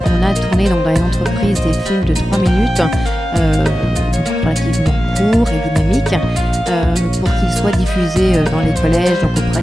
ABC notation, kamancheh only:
X:1
M:4/4
L:1/16
Q:"Swing 16ths" 1/4=100
K:Bbdor
V:1 name="Kamancheh"
e4 c4 d2 e4 z2 | g4 f4 e3 d4- d | f4 d4 e2 f4 z2 | f4 e4 d2 c4 B2 |]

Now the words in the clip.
on a tourné donc dans les entreprises des films de 3 minutes, donc relativement courts et dynamiques, pour qu'ils soient diffusés dans les collèges, donc auprès